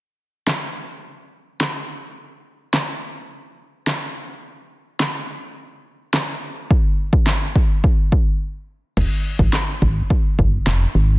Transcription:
0.47 snare, clap
1.61 snare, clap
2.74 snare, clap
3.87 snare, clap
5.00 snare, clap
6.14 snare, clap
6.71 kick
7.13 kick
7.26 snare, clap
7.56 kick
7.84 kick
8.12 kick
8.97 fm bass F1, kick, crash
9.39 fm bass G#1, kick
9.53 snare, clap
9.82 fm bass G#1, kick
10.10 kick
10.39 fm bass G1, kick
10.67 fm bass F1, snare, clap
10.95 fm bass G#1

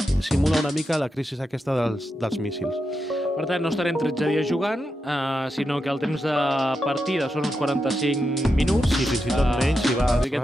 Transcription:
0.00 maracas
0.08 detuned saw bass F#1, closed hi-hat, maracas
0.23 maracas
0.31 detuned saw bass F#2, kick, open hi-hat
0.46 snare, closed hi-hat, maracas
0.54 snare, maracas
0.69 closed hi-hat, maracas
0.77 open hi-hat
0.93 closed hi-hat, maracas
1.01 ambient pad C#4, closed hi-hat, maracas
1.16 ambient pad F#4, maracas
1.29 ambient pad G#4
1.39 closed hi-hat, maracas
1.45 ambient pad D#5, maracas
1.62 closed hi-hat, maracas
1.86 snare, closed hi-hat, maracas
1.93 closed hi-hat, maracas
2.00 ambient pad F5
2.09 maracas
2.32 snare, closed hi-hat, maracas
2.41 maracas
2.55 closed hi-hat, maracas
2.64 synth pluck D#5
2.78 closed hi-hat, maracas
2.87 closed hi-hat, maracas
3.02 maracas
3.10 synth pluck C#5
3.25 synth pluck C#5, closed hi-hat, maracas
3.34 maracas
3.48 closed hi-hat, maracas
3.72 snare, closed hi-hat, maracas
3.80 closed hi-hat, maracas
3.95 synth pluck A#4, maracas
4.03 high conga
4.18 snare, closed hi-hat, maracas
4.26 synth pluck G#4, maracas
4.42 closed hi-hat, maracas
4.50 high conga
4.65 closed hi-hat, maracas
4.73 ambient pad C4, closed hi-hat, maracas
4.89 maracas
5.11 ambient pad A#4 F#5, closed hi-hat, maracas
5.19 maracas
5.34 closed hi-hat, maracas
5.58 snare, closed hi-hat, maracas
5.66 closed hi-hat, maracas
5.81 maracas
6.04 snare, closed hi-hat, maracas
6.13 maracas
6.28 closed hi-hat, maracas
6.36 ambient pad D#4, synth pluck D#5
6.51 closed hi-hat, maracas
6.59 closed hi-hat, maracas
6.65 ambient pad C#5
6.74 maracas
6.82 synth pluck C#5
6.97 synth pluck C#5, closed hi-hat, maracas
7.06 maracas
7.20 closed hi-hat, maracas
7.44 snare, closed hi-hat, maracas
7.52 closed hi-hat, maracas
7.67 maracas
7.75 high conga
7.90 snare, closed hi-hat, maracas
7.99 maracas
8.14 closed hi-hat, maracas
8.22 high conga
8.37 closed hi-hat, maracas
8.45 detuned saw bass D#1, ambient pad F#4, kick, impact, maracas
8.60 closed hi-hat, high conga
8.68 detuned saw bass D#2, open hi-hat, maracas
8.83 detuned saw bass D#1, kick, closed hi-hat, maracas
8.91 snare, maracas
9.01 ambient pad F5
9.07 snare, closed hi-hat
9.15 open hi-hat, maracas
9.29 ambient pad G#5, snare, closed hi-hat, maracas
9.38 detuned saw bass D#1, maracas
9.53 closed hi-hat
9.61 kick, open hi-hat, maracas
9.76 snare, closed hi-hat, maracas
9.84 snare, maracas
10.00 detuned saw bass D#1, kick, closed hi-hat
10.08 synth pluck D#5, open hi-hat, high conga, maracas

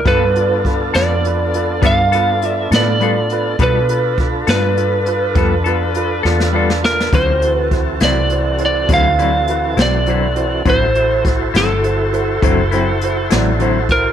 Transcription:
0.05 fingered electric bass G2, clean electric guitar G3 B3 F4 A4, tonewheel organ B3 D4 F4 A4, grand piano F4 A4 B4, electric slide guitar B4, kick, closed hi-hat
0.36 grand piano F4 A4 D5, closed hi-hat
0.65 grand piano F4 A4 B4, kick, closed hi-hat
0.94 fingered electric bass F2, clean electric guitar B3 F4 A4, grand piano F4 A4 B4, electric slide guitar D5, snare, closed hi-hat
1.25 grand piano F4 A4 B4, closed hi-hat
1.54 grand piano F4 A4 B4, closed hi-hat
1.82 fingered electric bass G2, clean electric guitar G3 B3 F4 A4, grand piano F4 A4 D5, kick, closed hi-hat
1.87 electric slide guitar F5
2.12 clean electric guitar B3 F4 A4, grand piano F4 A4 B4, closed hi-hat
2.42 grand piano F4 A4 D5, electric slide guitar E5, closed hi-hat
2.71 fingered electric bass A2, clean electric guitar B3 F4 A4, grand piano F4 A4 B4, snare, closed hi-hat
2.76 electric slide guitar D5
3.00 clean electric guitar G3 B3 F4 A4, grand piano F4 A4 B4, closed hi-hat
3.29 grand piano F4 A4 B4, closed hi-hat
3.59 fingered electric bass B2, clean electric guitar G3 B3 F4 A4, tonewheel organ D4 F4 A4 B4, grand piano F4 A4 B4, kick, closed hi-hat
3.63 electric slide guitar B4
3.89 grand piano F4 A4 B4, closed hi-hat
4.18 grand piano F4 A4 B4, kick, closed hi-hat
4.47 fingered electric bass G2, clean electric guitar B3 F4 A4, grand piano F4 A4 D5, electric slide guitar B4, snare, closed hi-hat
4.77 grand piano F4 A4 B4, closed hi-hat
5.06 grand piano F4 A4 B4, closed hi-hat
5.35 fingered electric bass F2, clean electric guitar G3 B3 F4 A4, grand piano F4 A4 B4, kick, closed hi-hat
5.64 clean electric guitar B3 F4 A4, grand piano F4 A4 B4, closed hi-hat
5.94 grand piano F4 A4 B4, closed hi-hat
6.23 fingered electric bass E2, clean electric guitar B3 F4 A4, grand piano F4 A4 D5, snare
6.40 snare
6.53 clean electric guitar G3 B3 F4 A4, grand piano F4 A4 D5
6.70 snare
6.83 grand piano F4 A4 D5, electric slide guitar A#4, snare
7.00 snare
7.12 fingered electric bass D2, clean electric guitar D3 F#3 C4 E4, tonewheel organ C#4 F4 G4 A#4, grand piano E4 F#4 C5, electric slide guitar C5, kick, closed hi-hat
7.41 tonewheel organ E3 C4 F#4 A4, grand piano E4 F#4 C5, closed hi-hat
7.54 electric slide guitar B4
7.71 grand piano E4 F#4 C5, kick, closed hi-hat
8.00 fingered electric bass C2, clean electric guitar C4 E4, grand piano E4 F#4 C5, snare, closed hi-hat
8.04 clean electric guitar F#3, electric slide guitar D5
8.30 grand piano E4 F#4 C5, closed hi-hat
8.58 grand piano E4 F#4 C5, closed hi-hat
8.66 electric slide guitar D5
8.89 fingered electric bass D2, clean electric guitar D3 F#3 C4 E4, grand piano E4 F#4 C5, kick, closed hi-hat
8.94 electric slide guitar F5
9.18 clean electric guitar F#3 C4 E4, grand piano E4 F#4 D5, closed hi-hat
9.47 grand piano E4 F#4 B4, closed hi-hat
9.77 fingered electric bass B1, clean electric guitar F#3 C4 E4, grand piano E4 F#4 C5, snare, closed hi-hat
9.82 electric slide guitar D5
10.06 clean electric guitar D3 F#3 C4 E4, grand piano E4 F#4 C5, closed hi-hat
10.36 grand piano E4 F#4 C5, closed hi-hat
10.65 fingered electric bass A1, clean electric guitar D3 F#3 C4 E4, grand piano E4 F#4 C5, tonewheel organ E4 F#4 A4 C5, kick, closed hi-hat
10.70 electric slide guitar C5
10.95 grand piano E4 F#4 C5, closed hi-hat
11.25 grand piano E4 F#4 C5, kick, snare, closed hi-hat
11.54 fingered electric bass G1, clean electric guitar F#3 C4 E4, grand piano E4 F#4 A4, electric slide guitar A4, snare, closed hi-hat
11.84 grand piano E4 F#4 C5, closed hi-hat
12.12 grand piano E4 F#4 C5, closed hi-hat
12.42 fingered electric bass F#1, clean electric guitar D3 F#3 C4 E4, grand piano E4 F#4 C5, kick, closed hi-hat
12.71 clean electric guitar F#3 C4 E4, grand piano E4 F#4 C5, closed hi-hat
13.01 grand piano E4 F#4 C5, closed hi-hat
13.30 fingered electric bass A1, clean electric guitar F#3 C4 E4, grand piano E4 F#4 D5, snare, closed hi-hat
13.59 clean electric guitar D3 F#3 C4 E4, grand piano E4 F#4 C5, closed hi-hat
13.89 grand piano E4 F#4 C5, electric slide guitar A#4, kick, closed hi-hat

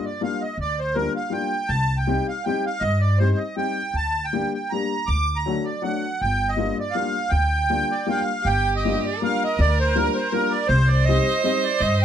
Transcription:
0.05 accordion D5
0.21 upright piano G3 A#3 D4 F4, accordion F5
0.42 accordion D#5
0.58 upright bass D2, accordion D5
0.79 accordion C5
0.95 upright piano G3 A#3 D4 F4, accordion A#4
1.16 accordion F5
1.30 upright piano G3 A#3 D4 F4, accordion G5
1.68 upright bass C2, accordion A5
1.97 accordion G5
2.07 upright piano G3 C4 D#4 G4
2.28 accordion F5
2.45 upright piano G3 C4 D#4 G4, accordion G5
2.66 accordion F5
2.80 upright bass G2, accordion D#5
3.01 accordion D5
3.18 upright piano G3 C4 D#4 G4, accordion C5
3.36 accordion D#5
3.57 upright piano G3 C4 D#4 G4, accordion G5
3.94 upright bass D2, accordion A5
4.25 accordion G5
4.33 upright piano G3 A#3 D4 G4
4.54 accordion G5
4.70 upright piano G3 A#3 D4, accordion A#5
4.75 upright piano G4
5.07 upright bass D2, accordion D6
5.36 accordion A#5
5.46 upright piano F#3 A3 D4 F#4
5.65 accordion D5
5.82 upright piano F#3 A3 D4 F#4, accordion F#5
6.21 upright bass G1, accordion G5
6.49 accordion D#5
6.57 upright piano G3 A#3 D4 F4
6.80 accordion D5
6.91 accordion F5
6.95 upright piano G3 A#3 D4 F4
7.30 upright bass D2, accordion G5
7.70 upright piano G3 A#3 D4 F4
7.91 accordion D5
8.06 upright piano G3 A#3 D4 F4, accordion F5
8.42 upright bass G1, violin G4
8.47 accordion G5
8.76 accordion D#5
8.85 upright piano G3 A#3 D4 F4
9.05 accordion D5
9.19 upright piano G3 A#3, violin A#4
9.23 upright piano D4 F4, accordion F5
9.44 accordion D#5
9.59 upright bass D2, accordion D5
9.80 accordion C5
9.96 upright piano G3 A#3 D4 F4, accordion A#4
10.15 accordion C5
10.31 upright piano G3 A#3 D4 F4, accordion A#4
10.51 accordion D5
10.68 upright bass C2, accordion C5, violin C5
10.88 accordion D5
11.05 upright piano G3 C4, accordion D#5
11.09 upright piano D#4 G4
11.44 upright piano G3 C4 D#4 G4, accordion D#5
11.64 accordion D5
11.80 upright bass G2, accordion D#5

